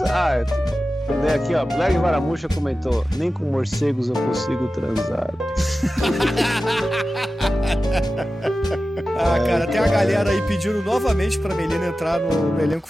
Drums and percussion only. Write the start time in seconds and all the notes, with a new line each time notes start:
0.05 snare, hi-hat pedal
0.47 snare
0.67 brush sweep, snare
1.28 snare, hi-hat pedal
1.70 snare
1.89 brush sweep, snare
2.50 snare, hi-hat pedal
2.91 snare
3.11 brush sweep, snare
3.72 snare, hi-hat pedal
4.14 snare
4.34 brush sweep, snare
4.95 snare, hi-hat pedal
5.57 brush sweep, snare
5.98 kick, ride
6.18 hi-hat pedal
6.60 snare
6.79 brush sweep, snare
7.40 snare, hi-hat pedal
7.82 snare
8.02 brush sweep, snare
8.64 snare, hi-hat pedal
9.25 brush sweep, snare
9.85 snare, hi-hat pedal
10.26 kick, ride
10.47 brush sweep
11.08 snare, hi-hat pedal
11.50 snare
11.70 brush sweep, snare
12.30 snare, hi-hat pedal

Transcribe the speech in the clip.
Ah, lê aqui, ó. Black Varamuxa comentou: Nem com morcegos eu consigo transar. Ah, Ai, cara, tem a galera aí pedindo novamente pra Melina entrar no, no elenco